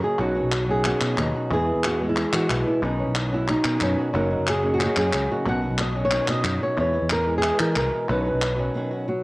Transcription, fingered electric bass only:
0.19 0.40 B1 medium
0.44 0.92 B1 medium
1.01 1.15 B2 medium
1.18 1.31 D#2 medium
1.51 1.71 E2 medium
1.75 2.24 E2 medium
2.33 2.47 E3 medium
2.49 2.63 B1 medium
2.82 3.03 B1 medium
3.07 3.56 B1 medium
3.65 3.78 B2 medium
3.81 3.95 F#2 medium
4.14 4.35 F#1 medium
4.96 5.10 F#2 medium
5.13 5.27 C#2 medium
5.46 5.66 B1 medium
5.70 6.19 B1 medium
6.28 6.42 B2 medium
6.44 6.58 F#2 medium
6.77 6.98 E2 medium
7.02 7.50 E2 medium
7.60 7.74 E3 medium
7.76 7.90 C2 medium
8.09 8.30 B1 medium
8.34 8.68 B1 medium

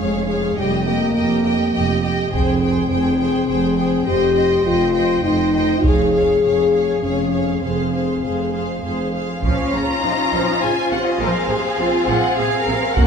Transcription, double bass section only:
0.00 0.51 F1 soft
0.58 1.09 F1 medium
1.15 1.67 F1 soft
1.74 2.26 F1 soft
2.32 2.84 F1 medium
2.90 3.42 F1 soft
3.49 4.00 F1 soft
4.07 4.59 F1 medium
4.66 5.17 F1 soft
5.24 5.77 F1 soft
5.83 6.36 F1 medium
6.43 6.95 F1 soft
7.02 7.55 F1 soft
7.62 8.15 F1 soft
8.22 8.76 F1 soft
8.83 9.36 F1 soft
9.43 9.51 A#1 soft
9.73 9.81 A#1 soft
10.03 10.11 A#1 soft
10.33 10.41 A#1 medium
10.62 10.70 A#1 soft
10.90 10.98 A#1 soft
11.19 11.27 A#1 medium
11.50 11.58 A#1 soft
11.79 11.87 A#1 soft
12.07 12.15 A#1 medium
12.38 12.46 A#1 soft
12.67 12.75 A#1 soft
12.97 13.05 A#1 medium

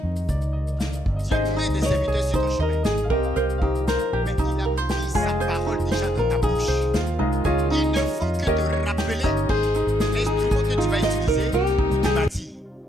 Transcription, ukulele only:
1.31 2.07 C5 medium
1.31 1.82 D#5 medium
1.57 2.33 D#4 medium
1.82 2.59 D#5 medium
2.08 2.84 G#4 medium
2.33 3.62 D#4 medium
2.60 3.36 D#5 medium
2.85 3.10 G#4 medium
3.10 3.35 A#4 medium
3.36 4.64 A#4 medium
3.36 3.88 C5 medium
3.62 4.39 D#4 medium
3.88 4.13 C5 medium
4.13 4.89 G4 medium
4.39 5.66 D#4 medium
4.65 4.77 A#4 medium
4.77 5.20 C5 soft
4.90 5.15 G4 medium
5.15 5.40 G#4 medium
5.40 6.17 G#4 medium
5.40 5.90 C5 medium
5.67 6.42 D#4 medium
5.92 6.67 C5 medium
6.17 6.93 F4 medium
6.43 7.19 D#4 medium
6.68 7.45 C5 medium
6.94 7.44 F4 medium
7.19 7.70 D#4 medium
7.45 8.21 G#4 medium
7.45 7.95 C#5 medium
7.71 8.75 D#4 medium
7.96 8.52 C#5 medium
8.22 8.47 F4 medium
8.47 9.54 A#4 medium
8.72 9.54 C#5 medium
8.98 9.49 G4 medium
9.24 9.75 D#4 medium
9.50 11.31 C5 medium
9.75 10.26 D#4 medium
10.01 10.50 G#4 medium
10.26 10.77 D#4 medium
10.51 11.28 G#4 medium
10.78 11.78 D#4 medium
11.03 12.28 D#5 medium
11.28 11.53 A#4 medium
11.54 12.28 A#4 medium
11.79 12.28 D#4 medium
12.04 12.28 G4 medium

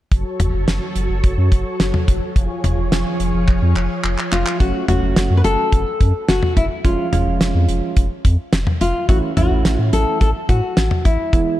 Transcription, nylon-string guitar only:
4.32 4.60 F4 medium
4.60 4.87 F#4 medium
4.88 5.37 F#4 medium
5.37 5.44 B4 medium
5.44 6.28 A4 loud
6.28 6.56 F#4 medium
6.57 6.64 E4 medium
6.85 7.93 F4 medium
8.81 9.09 F4 medium
9.09 9.17 F#4 medium
9.37 9.82 F#4 medium
9.82 9.93 E4 medium
9.93 10.20 A4 medium
10.21 10.29 A4 loud
10.49 11.07 F#4 medium
11.05 11.57 E4 medium

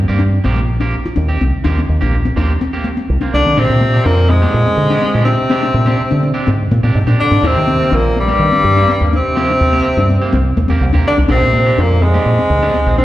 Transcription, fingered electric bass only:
0.09 0.38 G2 medium
0.45 0.94 A#1 medium
1.05 muted fingered electric bass stroke soft
1.17 1.36 D#2 medium
1.41 1.51 C2 medium
1.65 1.84 D#2 medium
1.89 1.99 D#2 medium
2.02 2.30 A#1 medium
2.36 2.56 D#2 medium
3.09 3.20 C2 medium
3.33 3.44 C2 medium
3.46 3.55 D#3 medium
3.57 3.68 A#2 medium
3.70 3.99 A#2 medium
4.05 4.45 F2 medium
4.54 4.64 A#2 loud
4.77 4.97 D3 medium
5.14 5.34 A#2 medium
5.74 5.94 A#2 loud
6.12 6.31 D3 medium
6.47 6.67 G#2 medium
6.71 6.81 A#2 medium
6.83 6.93 A#2 medium
6.95 7.05 G#2 loud
7.07 7.17 A#2 medium
7.31 7.41 G#2 medium
7.43 7.53 D#2 medium
7.56 7.85 D#3 medium
7.92 8.31 A#1 medium
8.39 8.50 D#3 medium
8.64 8.84 G2 medium
9.01 9.20 D#2 medium
9.61 9.80 D#2 medium
9.97 10.17 G2 medium
10.33 10.53 C2 medium
10.57 10.67 D#2 medium
10.69 10.79 D#2 medium
10.81 10.91 C2 loud
10.94 11.04 D#2 medium
11.18 11.27 C2 medium
11.29 11.40 A#1 medium
11.42 11.71 A#2 medium
11.78 12.17 F2 medium
12.26 12.36 A#2 medium
12.50 12.70 D2 medium
12.86 13.04 A#1 medium

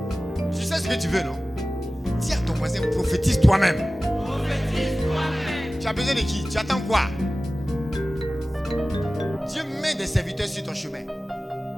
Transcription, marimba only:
0.00 0.33 C5 medium
0.39 0.82 D5 medium
0.86 1.09 E5 medium
1.13 1.56 F5 medium
2.60 2.81 C5 medium
2.83 3.05 A4 medium
3.08 3.29 A#4 medium
3.32 3.53 C5 medium
3.56 3.78 D#5 medium
3.79 4.02 E5 loud
4.04 4.72 F5 loud
4.77 4.99 C5 medium
5.02 5.46 A#4 medium
7.95 8.19 G4 medium
8.21 8.69 A#4 medium
8.71 8.91 A#4 medium
8.94 9.15 G#4 medium
9.20 9.37 G4 medium

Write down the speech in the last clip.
Tu sais ce que tu veux, non? Dis à ton voisin, prophétise toi-même. Prophétise toi-même. Tu as besoin de qui? Tu attends quoi? Dieu met des serviteurs sur ton chemin.